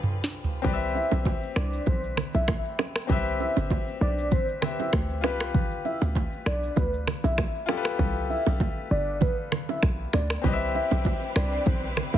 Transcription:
Already playing: C2 D3 G3 C4 F4 G4 A4 B4
0.03 mid tom
0.24 snare
0.44 floor tom
0.62 C2 C4 G4 B4, kick, low conga, shaker
0.67 D5
0.73 E5
0.81 shaker
0.95 E5, low bongo, shaker
1.11 B1, low bongo, shaker
1.25 kick, high bongo, shaker
1.42 shaker
1.56 C2 D5, finger snap, cross-stick, shaker
1.73 shaker
1.86 B1 C5, kick, high bongo, low conga, shaker
2.03 shaker
2.17 finger snap, cross-stick, low conga, shaker
2.34 B1 E5, low bongo, shaker
2.48 finger snap, kick, cross-stick, high bongo, shaker
2.65 shaker
2.79 finger snap, cross-stick, low bongo, shaker
2.96 finger snap, cross-stick, shaker
3.07 C2 C4 G4 B4, kick, low conga, shaker
3.12 E5
3.26 shaker
3.40 E5, low bongo, shaker
3.56 G1, low bongo, shaker
3.70 kick, high bongo, shaker
3.88 shaker
4.01 B1 D5, shaker
4.18 shaker
4.31 C5, kick, high bongo, low conga, shaker
4.48 shaker
4.61 C4 G4 B4 E5, finger snap, cross-stick, low conga, shaker
4.79 E5, low bongo, shaker
4.93 D2, finger snap, kick, cross-stick, high bongo, shaker
5.10 shaker
5.21 C2 F4 G4 B4, finger snap, cross-stick, low bongo, shaker
5.26 B4
5.40 finger snap, cross-stick, shaker
5.54 kick, low conga, shaker
5.71 shaker
5.85 E5, low bongo, shaker
6.02 D2, low bongo, shaker
6.15 kick, high bongo, shaker
6.33 shaker
6.46 B1 D5, finger snap, cross-stick, shaker
6.63 shaker
6.76 D2 B4, kick, high bongo, low conga, shaker
6.94 shaker
7.07 finger snap, cross-stick, low conga, shaker
7.24 B1 E5, low bongo, shaker
7.38 finger snap, kick, cross-stick, high bongo, shaker
7.55 shaker
7.66 F4 G4, finger snap, cross-stick, low bongo, shaker
7.71 A4
7.77 B4
7.85 finger snap, cross-stick, shaker
7.99 C2, kick, low conga
8.30 E5, low bongo
8.46 B1, low bongo
8.60 kick, high bongo
8.91 G1 D5
9.21 B4, kick, high bongo, low conga
9.52 finger snap, cross-stick, low conga
9.69 E5, low bongo
9.83 B1, finger snap, kick, cross-stick, high bongo
10.13 D2 D5, finger snap, cross-stick, low bongo
10.30 finger snap, cross-stick
10.42 C2 C4 E4 G4 B4, kick, low conga, shaker
10.47 D#5
10.53 E5
10.61 shaker
10.75 E5, low bongo, shaker
10.91 B1, low bongo, shaker
11.05 kick, high bongo, shaker
11.22 shaker
11.35 C2 D5, finger snap, cross-stick, shaker
11.53 shaker
11.66 B1 C5, kick, high bongo, low conga, shaker
11.83 shaker
11.97 finger snap, cross-stick, low conga, shaker
12.14 B1 E5, low bongo, shaker

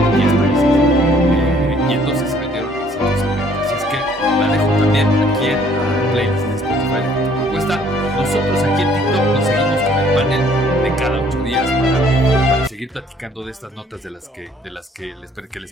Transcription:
Already playing: A1 A2 C5
0.02 F4
0.12 G1 G2 F3 B3 G4 D5
0.23 E4
0.42 D4
0.52 C2 C3 E3 C4 D4 E5
0.95 E3 C4
1.16 F3
1.37 E3
1.57 D3
1.77 C2 C3 C4 D#4 G5
1.88 F5
2.10 D#5
2.19 F4 D5
2.29 D#5
2.50 D#5
2.59 G4 G5
2.70 F5
2.90 D#5
2.99 G1 G2 B3 F4 B4 D5
3.20 G5
3.40 D5 F5
3.50 D#5
3.70 F5
3.80 G5
3.90 G#5
4.09 B5
4.20 G#1 G#2 C4 D#4 C5 G#5
4.29 G5
4.49 F5
4.58 C4 D#4 G#4 D#5
4.70 F5
4.90 F5
4.98 C4 D#4 C5 D#5
5.10 D5
5.30 C5
5.39 G1 G2 B3 G4 B4 D#5
5.82 G2 B3 G4 D5
6.02 B2
6.23 G2
6.43 G#2
6.63 C2 C3 D#4 G4 G5
6.72 F5
6.93 D#5
7.04 G4 D5
7.15 D#5
7.36 D#5
7.45 G#1 G#2 G5
7.55 F5
7.77 D#5
7.85 G1 G2 F4 B4 D5
8.04 G5
8.25 D4 B4 F5
8.35 D#5
8.55 F5
8.66 G5
8.76 G#5
8.97 B5
9.05 G#1 G#2 C4 G#4 C5 G#5
9.17 G5
9.37 F5
9.45 C4 C5 D#5
9.56 F5
9.77 F5
9.86 G1 G2 D4 B4 G5
10.07 D5
10.27 C2 C3 D#4 G4 D5
10.68 F3 C5
10.91 D#3
11.12 D3
11.32 C3
11.52 C2 C3 E4 G5
11.63 F5
11.84 E5
11.94 A4 D5
12.03 E5
12.23 E5
12.33 G4 G5
12.43 F5
12.62 E5

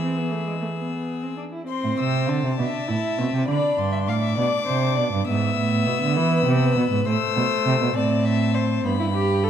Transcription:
Already playing: E3 G#4 E6
0.02 C4
0.18 B3
0.32 A3
0.47 G#3
0.61 A3
0.77 B3
1.23 C4
1.37 D4
1.53 E4
1.67 C4 C5 C6
1.84 A2
1.99 C3 E6
2.29 D3 A5
2.45 C3
2.59 B2 D4 E5
2.88 A2 E4
3.19 B2 C4
3.33 C3
3.48 D3 D4 D5 B5
3.77 G2 C6
3.92 E5
4.08 A2 F5 D6
4.22 E5
4.37 B2 D4 D5
4.67 C3 C5
4.96 B2 D5
5.13 G2
5.26 G#2 B3 E5 E6
5.57 A2
5.87 B2
6.02 D3
6.16 E3 B4
6.46 C3
6.76 B2
6.91 G#2
7.06 A2 A3 C5 E6
7.36 B2
7.66 C3
7.81 B2
7.95 A2 C4 D5 A5
8.25 E5
8.54 C5
8.85 G2 B3 B5
8.99 E4
9.14 G4
9.44 A4

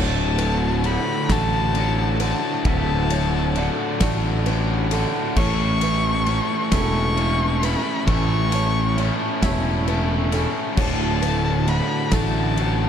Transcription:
Already playing: D1 D2 A2 D3 A3 D4 F#4 A4 C#5 A5
0.38 A2 D3 A3 F#4 B4, ride
0.84 A2 D3 A3 F#4 B5, ride
1.29 A1 D3 A3 F#4 A4 A5, kick, snare, ride
1.75 A2 D3 A3 F#4, ride
2.20 D3 A3 F#4 B4 A5, ride
2.65 D1 D2 A2 D3 A3 F#4 E5 A5, kick, ride
3.10 A2 D3 A3 F#4 C#5, ride
3.56 A2 D3 A3 F#4 D5, ride
4.00 A1 D3 A3 F#4 D5, kick, snare, ride
4.46 A2 D3 A3 F#4 B4, ride
4.91 D3 A3 F#4 A4, ride
5.36 A1 A2 E3 A3 C#4 E4 A4 C#5 C#6, kick, crash
5.81 E3 A3 C#4 E4 A4 B4, ride
6.26 A3 C#4 E4 A4, ride
6.71 E1 A3 C#4 E4 A4 C#6, kick, snare, ride
7.17 A3 C#4 E4 A4, ride
7.62 A3 C#4 E4 A4 B4 B5, ride
8.07 A1 A2 E3 A3 C#4 E4 A4 C#6, kick, ride
8.51 E3 A3 C#4 E4 A4 C#5, ride
8.96 A3 C#4 E4 A4 C#5, ride
9.41 E1 A3 C#4 E4 A4 C#5, kick, snare, ride
9.87 A3 C#4 E4 A4 B4, ride
10.31 A3 C#4 E4 A4, ride
10.76 D1 D2 A2 D3 A3 D4 F#4 C#5 F#5 A5, kick, crash
11.22 A2 D3 A3 F#4 B4, ride
11.66 A2 D3 A3 F#4 B5, ride
12.12 A1 D3 A3 F#4 A4 A5, kick, snare, ride
12.57 A2 D3 A3 F#4, ride

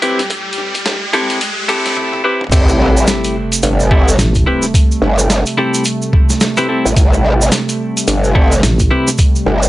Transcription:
Already playing: A2 G3 G4, riser
0.02 C4 E4 G4 B4, closed hi-hat
0.19 snare, closed hi-hat
0.30 kick, closed hi-hat
0.53 closed hi-hat
0.58 snare
0.75 kick, closed hi-hat
0.86 snare, closed hi-hat
1.13 C4 E4 G4 A4, closed hi-hat
1.30 closed hi-hat
1.41 closed hi-hat
1.68 C4 E4 G4 A4, kick, closed hi-hat
1.86 snare, closed hi-hat
1.97 high tom
2.13 high tom
2.24 C4 E4 G4 B4
2.41 mid tom
2.44 mid tom
2.47 mid tom
2.50 A1 C3 G3 A3 C4 G4, kick, closed hi-hat, mid tom, sub drop, shaker
2.52 E4 A4, mid tom, crash
2.56 mid tom
2.61 mid tom
2.65 mid tom, shaker
2.80 snare
2.97 shaker
3.07 snare, closed hi-hat, shaker
3.24 closed hi-hat, shaker
3.52 closed hi-hat, shaker
3.63 G1, closed hi-hat, shaker
3.80 shaker
3.91 C4 E4 G4 A4, kick
4.08 shaker
4.18 A1, snare, closed hi-hat, shaker
4.35 kick, closed hi-hat, shaker
4.46 C4 E4 G4 B4
4.62 snare, shaker
4.74 kick, closed hi-hat, shaker
4.92 shaker
5.02 G1, snare
5.18 shaker
5.30 snare, closed hi-hat, shaker
5.46 closed hi-hat, shaker
5.57 C4 E4 G4 A4
5.74 closed hi-hat, shaker
5.84 closed hi-hat, shaker
6.02 shaker
6.13 kick
6.30 snare, shaker
6.40 snare, closed hi-hat, shaker
6.57 C4 E4 G4 B4, closed hi-hat, shaker
6.69 C4 E4 G4 A4
6.85 A1, shaker
6.96 A1, kick, closed hi-hat, shaker
7.14 shaker
7.24 snare
7.41 shaker
7.52 snare, closed hi-hat, shaker
7.69 closed hi-hat, shaker
7.97 closed hi-hat, shaker
8.08 G1, closed hi-hat, shaker
8.24 shaker
8.35 C4 E4 G4 A4, kick
8.52 shaker
8.63 A1, snare, closed hi-hat, shaker
8.79 kick, closed hi-hat, shaker
8.91 C4 E4 G4 B4
9.08 snare, shaker
9.18 kick, closed hi-hat, shaker
9.36 shaker
9.46 G1, snare
9.63 shaker

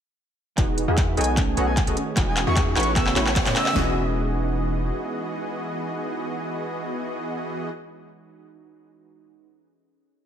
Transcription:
0.56 E1 E3 G#3 B3 D#4 F#4 G#4 D#5, kick, clap, closed hi-hat, riser
0.68 F#4
0.78 D#4, closed hi-hat
0.88 E2 E3 B3 F#4 G#4 E5
0.98 D#4, kick, clap, closed hi-hat
1.08 B4
1.17 B1 B3 D#4 F#4 G#4 A4 C#5 D#5 G#5, closed hi-hat
1.21 closed hi-hat
1.24 F#4, closed hi-hat
1.35 D#3 A3 C#4, kick, clap, closed hi-hat
1.39 G#5
1.48 G#4
1.57 B1 B3 C#4 F#4 G#4 A4 C#5 D#5 F#5, closed hi-hat
1.67 A4 G#5
1.77 kick, clap, closed hi-hat
1.87 B1 B3 F#4 G#4 A4 C#5 D#5, closed hi-hat
1.97 C#4, closed hi-hat
2.07 G#4
2.15 E1 E3 G#3 B3 D#4 F#4 G#4 D#5, kick, clap, closed hi-hat
2.19 F#4
2.27 F#4 G#5
2.37 D#4, clap, closed hi-hat
2.47 E2 E3 B3 F#4 G#4 E5 C#6
2.56 kick, clap, closed hi-hat
2.67 B4
2.76 A1 A3 D#4 E4 F#4 B4 C#5 C#6, clap, closed hi-hat
2.80 closed hi-hat
2.83 F#4, closed hi-hat
2.94 C#3 A3 B3 E6, kick, clap, closed hi-hat
2.98 F#4
3.07 A4, clap
3.16 A1 A3 C#4 E4 F#4 B4 C#5, clap, closed hi-hat
3.26 B4, clap
3.36 C#4, kick, clap, closed hi-hat
3.46 A2 A3 E4 F#4 B4 C#5, clap, closed hi-hat
3.56 C#4 E6, clap, closed hi-hat
3.66 A4, clap
3.73 E1 E3 G#3 B3 D#4 F#4 G#4 D#5, snare, floor tom
3.77 D#4 F#4

